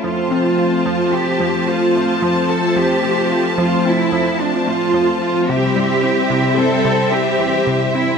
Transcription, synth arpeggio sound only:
X:1
M:5/4
L:1/8
Q:1/4=110
K:F
V:1 name="Synth arpeggio sound" clef=bass
F, C F F, C F, F A, F, F | F, C F F, C F, F A, F, F | C, G, C C, G, C, C E, C, C |]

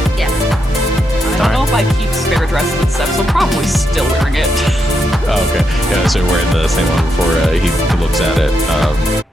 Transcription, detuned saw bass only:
X:1
M:4/4
L:1/16
Q:1/4=130
K:Aphr
V:1 name="Detuned saw bass" clef=bass
A,,,3 A,,,3 A,,,3 A,,,3 A,,2 A,,2 | F,,,3 F,,,3 F,,,3 F,,, F,,,3 F,,,3 | D,,3 D,,3 D,,3 D,,3 D,,2 D,,2 | B,,,3 B,,,3 B,,,3 B,,,3 B,,,2 B,,,2 |
A,,,3 A,,,3 A,,,3 A,,,3 A,,,2 A,,2 |]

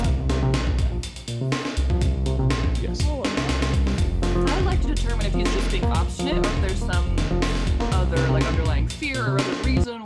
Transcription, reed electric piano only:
X:1
M:4/4
L:1/16
Q:"Swing 16ths" 1/4=122
K:Cphr
V:1 name="Reed electric piano" clef=bass
C, z C, C, z3 F, z2 B,, C, z3 F, | C, z C, C, z3 F, z2 G, C, z C, z G, | F, z F, F, z3 B, z2 E, F, z3 B, | F, z F, F, z3 B, z2 E, F, z3 B, |
C, z C, C, z3 F, z2 B,, C, z3 F, |]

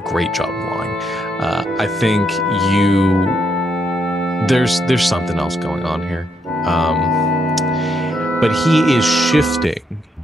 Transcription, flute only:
X:1
M:4/4
L:1/8
Q:1/4=75
K:Flyd
V:1 name="Flute"
a c'2 z b4 | a g2 f3 z2 | a4 e'3 d' |]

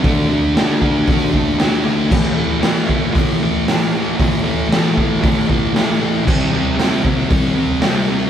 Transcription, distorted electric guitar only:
X:1
M:4/4
L:1/8
Q:1/4=115
K:Dlyd
V:1 name="Distorted electric guitar" clef=bass
[D,A,D] [A,D] [D,A,D] [A,D] [D,A,D] [D,A,D] [D,A,D] [A,D] | [A,,E,A,] [E,A,] [A,,E,A,] [E,A,] [A,,E,A,] [A,,E,A,] [A,,E,A,] [E,A,] | [A,,E,A,] [E,A,] [A,,E,A,] [E,A,] [A,,E,A,] [A,,E,A,] [A,,E,A,] [E,A,] | [=C,=G,=C] [G,C] [C,G,C] [G,C] [C,G,C] [C,G,C] [C,G,C] [G,C] |]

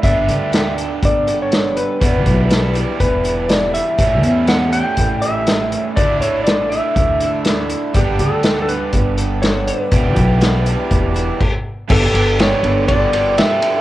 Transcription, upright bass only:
X:1
M:4/4
L:1/8
Q:1/4=121
K:Glyd
V:1 name="Upright bass" clef=bass
G,,, D,,3 G,,,4 | E,,, B,,,3 E,,,4 | A,,, E,,3 A,,,4 | D,, A,,,3 D,,4 |
G,,, D,,3 G,,,4 | E,,, B,,,3 E,,,2 z2 | G,,, G,,,2 G,,,4 z |]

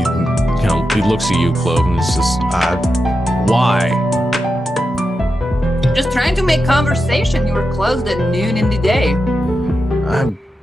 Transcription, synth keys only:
X:1
M:4/4
L:1/8
Q:1/4=140
K:Em
V:1 name="Synth keys" clef=bass
[E,,B,,E,] B,, E, G,2 E,, B,, E, | B,, D, F, B,2 B,, D, F, | B,, D, F, B,2 B,, D, F, | E,, B,, E, G,2 E,, B,, E, |
E,, B,, E, G,2 E,, B,, E, | B,, ^D, F, B,2 B,, D, F, |]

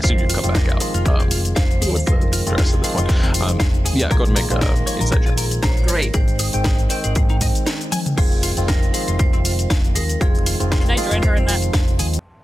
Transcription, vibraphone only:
X:1
M:4/4
L:1/16
Q:"Swing 16ths" 1/4=118
K:Fm
V:1 name="Vibraphone"
c4 B4 A4 c4 | B4 A8 z4 | A4 B4 A4 c/2 d/2 c B2 | c12 z4 |
A4 B4 c4 z2 B2 | A6 z2 c6 z2 |]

